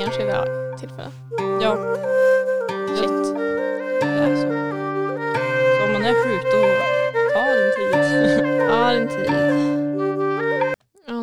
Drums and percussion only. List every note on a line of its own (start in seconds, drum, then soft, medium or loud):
0.07 high woodblock soft
0.73 high woodblock soft
1.38 high woodblock medium
2.03 high woodblock soft
2.69 high woodblock medium
3.35 high woodblock soft
3.35 low woodblock soft
4.02 high woodblock medium
5.35 high woodblock medium
6.63 high woodblock medium
7.93 high woodblock medium
8.61 high woodblock soft
9.29 high woodblock medium
10.61 high woodblock medium